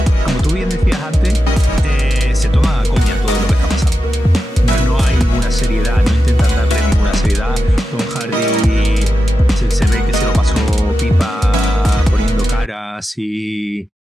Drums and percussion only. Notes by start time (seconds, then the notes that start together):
0.06 kick, closed hi-hat
0.28 snare, closed hi-hat
0.39 kick, closed hi-hat
0.44 closed hi-hat
0.49 closed hi-hat
0.71 closed hi-hat
0.92 snare, closed hi-hat
1.14 closed hi-hat
1.25 closed hi-hat
1.30 closed hi-hat
1.35 closed hi-hat
1.56 kick, closed hi-hat, open hi-hat
1.64 closed hi-hat
1.78 kick, closed hi-hat
1.99 closed hi-hat
2.11 closed hi-hat
2.16 closed hi-hat
2.21 closed hi-hat
2.42 closed hi-hat
2.64 snare, closed hi-hat
2.85 closed hi-hat
2.96 kick, closed hi-hat
3.01 closed hi-hat
3.06 closed hi-hat
3.28 closed hi-hat, open hi-hat
3.35 closed hi-hat
3.49 kick, closed hi-hat
3.71 snare, closed hi-hat
3.82 kick, closed hi-hat
3.87 closed hi-hat
3.92 closed hi-hat
4.13 closed hi-hat
4.35 snare, closed hi-hat
4.56 closed hi-hat
4.68 closed hi-hat
4.73 closed hi-hat
4.78 closed hi-hat
4.99 kick, closed hi-hat, open hi-hat
5.06 closed hi-hat
5.21 kick, closed hi-hat
5.42 closed hi-hat
5.54 closed hi-hat
5.59 closed hi-hat
5.64 closed hi-hat
5.85 closed hi-hat
6.06 snare, closed hi-hat
6.28 closed hi-hat
6.39 kick, closed hi-hat
6.44 closed hi-hat
6.49 closed hi-hat
6.71 closed hi-hat, open hi-hat
6.78 closed hi-hat
6.92 kick, closed hi-hat
7.13 snare, closed hi-hat
7.25 kick, closed hi-hat
7.30 closed hi-hat
7.35 closed hi-hat
7.56 closed hi-hat
7.78 snare, closed hi-hat
7.99 snare, closed hi-hat
8.11 closed hi-hat
8.16 closed hi-hat
8.21 closed hi-hat
8.42 closed hi-hat
8.48 closed hi-hat
8.54 closed hi-hat
8.59 closed hi-hat
8.63 kick, closed hi-hat
8.85 closed hi-hat
8.96 closed hi-hat
9.01 closed hi-hat
9.06 closed hi-hat
9.28 closed hi-hat
9.49 snare, closed hi-hat
9.71 closed hi-hat
9.82 kick, closed hi-hat
9.87 closed hi-hat
9.92 closed hi-hat
10.13 closed hi-hat, open hi-hat
10.20 closed hi-hat
10.35 kick, closed hi-hat
10.56 snare, closed hi-hat
10.68 kick, closed hi-hat
10.73 closed hi-hat
10.78 closed hi-hat
10.99 closed hi-hat
11.21 snare, closed hi-hat
11.42 closed hi-hat
11.54 closed hi-hat
11.59 closed hi-hat
11.64 closed hi-hat
11.85 kick, closed hi-hat, open hi-hat
11.92 closed hi-hat
12.06 kick, closed hi-hat
12.28 closed hi-hat
12.39 closed hi-hat
12.44 closed hi-hat
12.49 closed hi-hat